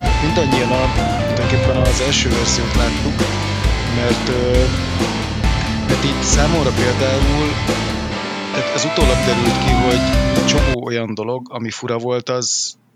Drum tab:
CC |x-x-x-x---------|x-x-x-x-x-x-x-x-|x-x-x-x-x-x-x-x-|x-x-x-x-x-x-x-x-|
RD |----------------|----------------|----------------|----------------|
SD |----o---oo------|----o-------o--o|----o------oo---|----o------oo--o|
T1 |-----------o----|----------------|----------------|----------------|
T2 |------------o---|----------------|----------------|----------------|
FT |--------------oo|----------------|----------------|----------------|
BD |o------oo-------|o-------o-------|o-------o-------|o-------o-------|

CC |x-x-x-x---------|x---------------|
RD |----------------|--x-x-x-x-x-x-x-|
SD |----o-----------|----o-------o---|
T1 |----------------|----------------|
T2 |----------------|----------------|
FT |----------------|----------------|
BD |o---------------|o-----o---o---o-|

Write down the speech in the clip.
mindannyian a, tulajdonképpen az első verziót láttuk, mert, uh, mert így számomra például tehát ez utólag derült ki, hogy egy csomó olyan dolog, ami fura volt, az,